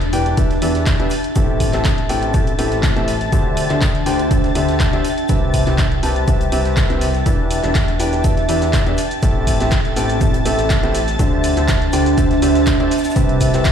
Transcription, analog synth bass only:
0.00 0.11 E1 loud
0.13 0.35 E1 medium
0.38 0.60 E1 loud
0.62 0.97 E2 medium
1.00 1.08 E1 loud
1.36 1.71 A1 medium
1.74 2.07 A1 medium
2.10 2.32 A1 medium
2.34 2.56 A1 loud
2.59 2.94 A1 medium
2.97 3.30 A1 medium
3.32 3.68 D2 loud
3.70 4.04 D2 medium
4.06 4.29 D2 medium
4.31 4.53 D2 medium
4.56 4.91 D2 medium
4.93 5.01 D2 loud
5.29 5.64 C2 loud
5.67 6.01 C2 loud
6.03 6.25 C2 medium
6.28 6.50 C2 loud
6.52 6.87 C2 medium
6.90 7.24 C2 loud
7.64 7.98 E1 loud
8.00 8.22 E1 loud
8.24 8.47 E1 medium
8.49 8.84 E2 medium
8.87 8.95 E2 medium
9.23 9.58 A1 medium
9.60 9.94 A1 loud
9.96 10.19 A1 loud
10.21 10.43 A1 medium
10.46 10.81 A1 loud
10.83 11.17 A1 loud
11.19 11.55 D2 medium
11.57 11.91 D2 loud
11.93 12.15 D2 loud
12.18 12.40 D2 loud
12.42 12.78 D2 loud
12.80 12.88 D2 loud
13.16 13.51 C2 loud
13.54 13.72 C2 medium

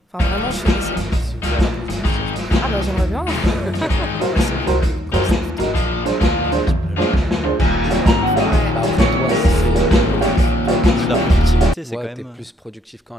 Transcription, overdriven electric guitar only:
0.20 0.50 D#3 medium
0.20 0.50 G3 medium
0.20 0.50 A#3 medium
0.20 0.49 D#4 medium
0.50 muted overdriven electric guitar stroke soft
0.66 0.96 D#3 medium
0.66 0.96 G3 medium
0.66 0.95 A#3 medium
0.66 0.95 D#4 medium
0.96 muted overdriven electric guitar stroke soft
1.12 muted overdriven electric guitar stroke soft
1.42 1.57 D#3 medium
1.42 1.57 G3 medium
1.42 1.57 A#3 medium
1.42 1.58 D#4 medium
1.58 muted overdriven electric guitar stroke soft
1.88 muted overdriven electric guitar stroke soft
2.04 2.34 D#3 medium
2.04 2.34 G#3 medium
2.04 2.34 C4 medium
2.04 2.34 D#4 medium
2.35 muted overdriven electric guitar stroke soft
2.50 2.81 D#3 medium
2.50 2.80 G#3 medium
2.50 2.80 C4 medium
2.50 2.80 D#4 medium
2.81 muted overdriven electric guitar stroke soft
2.97 muted overdriven electric guitar stroke soft
3.27 3.42 D#3 medium
3.27 3.42 G#3 medium
3.27 3.42 C4 medium
3.27 3.43 D#4 medium
3.43 muted overdriven electric guitar stroke soft
3.74 muted overdriven electric guitar stroke soft
3.90 4.20 D#3 medium
3.90 4.20 G#3 medium
3.90 4.19 C4 medium
3.90 4.19 D#4 medium
4.21 muted overdriven electric guitar stroke soft
4.36 4.66 D#3 medium
4.36 4.65 G#3 medium
4.36 4.65 C4 medium
4.36 4.65 D#4 medium
4.66 muted overdriven electric guitar stroke soft
4.82 muted overdriven electric guitar stroke soft
5.12 5.27 D#3 medium
5.12 5.27 G#3 medium
5.12 5.28 C4 medium
5.12 5.28 D#4 medium
5.28 muted overdriven electric guitar stroke soft
5.59 muted overdriven electric guitar stroke soft
5.74 6.04 F3 medium
5.74 6.04 A#3 medium
5.74 6.04 D4 medium
5.74 6.04 F4 medium
6.05 muted overdriven electric guitar stroke soft
6.20 6.51 F3 medium
6.20 6.51 A#3 medium
6.20 6.50 D4 medium
6.20 6.50 F4 medium
6.51 muted overdriven electric guitar stroke soft
6.67 muted overdriven electric guitar stroke soft
6.97 7.12 F3 medium
6.97 7.12 A#3 medium
6.97 7.13 D4 medium
6.97 7.13 F4 medium
7.13 muted overdriven electric guitar stroke soft
7.44 muted overdriven electric guitar stroke soft
7.60 8.03 D#2 medium
7.60 8.03 A#2 medium
8.06 8.33 D#2 medium
8.06 8.33 C3 medium
8.36 8.50 D#2 medium
8.36 8.51 C3 medium
8.52 8.95 D#2 medium
8.52 8.95 A#2 medium
8.98 9.26 D#2 medium
8.98 9.26 C3 medium
9.28 9.43 D#2 medium
9.28 9.43 C3 medium
9.44 9.87 D#2 medium
9.44 9.88 A#2 medium
9.90 10.18 D#2 medium
9.90 10.18 C3 medium
10.21 10.35 D#2 medium
10.21 10.36 C3 medium
10.37 10.80 D#2 medium
10.37 10.80 A#2 medium
10.83 11.11 D#2 medium
10.83 11.11 C3 medium
11.14 11.28 D#2 medium
11.14 11.28 C3 medium
11.29 11.73 D#2 medium
11.29 11.73 A#2 medium

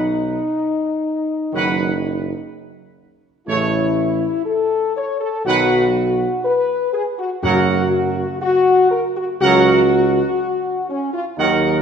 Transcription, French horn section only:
0.00 2.51 D#4 medium
3.48 4.42 E4 medium
4.46 4.96 A4 loud
4.96 5.19 C#5 medium
5.20 5.44 A4 medium
5.46 6.40 F#4 loud
6.44 6.90 B4 medium
6.93 7.04 G#4 loud
7.18 7.29 F#4 medium
7.43 8.38 F#4 loud
8.41 8.88 F#4 loud
8.91 9.03 A#4 medium
9.16 9.27 F#4 medium
9.40 10.85 F#4 loud
10.89 11.12 C#4 medium
11.13 11.24 F4 loud
11.37 11.81 D#4 medium

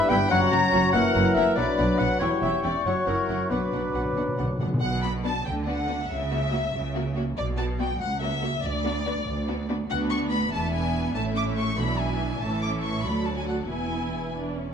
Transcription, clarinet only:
0.00 0.11 E5 loud
0.09 0.30 G5 loud
0.31 0.40 F#5 loud
0.52 0.92 A#5 loud
0.93 1.36 F#5 loud
1.35 1.55 E5 medium
1.55 2.00 D5 medium
1.99 2.19 F#5 loud
2.20 2.30 C#5 medium
2.42 2.52 E5 medium
2.64 2.87 D5 medium
2.85 3.09 C#5 medium
3.08 3.53 A#4 medium
3.51 4.17 B4 medium

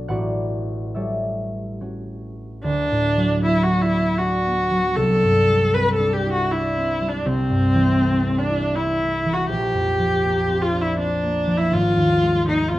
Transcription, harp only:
0.00 0.14 B1 medium
0.00 2.38 A3 soft
0.00 0.13 D4 soft
0.00 0.95 A4 medium
0.00 0.93 E5 medium
0.00 0.14 G#5 medium
0.00 3.15 A5 medium
0.00 1.61 B5 loud
0.08 2.67 A1 soft
0.08 1.80 F#4 medium
0.08 4.00 B4 medium
0.08 4.01 D5 medium
0.08 1.54 F#5 medium
0.95 2.67 G3 soft
0.95 4.85 A4 soft
0.95 2.67 C#5 soft
0.95 2.67 E5 medium
1.81 2.67 C#4 soft
1.81 3.92 F#4 soft
2.64 5.00 D2 soft
2.91 5.00 A2 soft
3.17 4.70 F#3 soft
3.41 4.44 B3 soft
3.67 4.17 D4 soft
3.93 5.00 F#4 soft
4.19 5.98 D4 soft
4.45 5.00 B3 soft
4.71 5.00 F#3 soft
4.96 7.24 C2 medium
5.23 7.28 G2 soft
5.49 7.00 G3 soft
5.75 6.75 C4 soft
6.00 6.51 D4 soft
6.26 8.49 E4 soft
6.52 7.29 D4 soft
6.77 8.24 C4 soft
7.01 10.91 G3 soft
7.25 9.52 C2 medium
7.50 9.52 G2 soft
7.75 9.24 E3 soft
8.00 9.00 A3 soft
8.25 8.74 C4 soft
8.50 9.52 E4 soft
8.75 10.47 C4 soft
9.01 9.53 A3 soft
9.26 9.53 E3 soft
9.49 11.74 A#1 medium
9.74 11.74 F2 soft
9.99 11.45 F3 soft
10.23 11.22 A#3 soft
10.48 10.96 C4 soft
10.72 11.75 D4 soft
10.97 12.71 C4 soft
11.23 12.46 A#3 soft
11.47 12.78 F3 soft
11.71 12.78 G#1 medium
11.96 12.78 D#2 soft
12.22 12.78 G#3 soft
12.47 12.78 A#3 soft
12.72 12.78 C4 soft

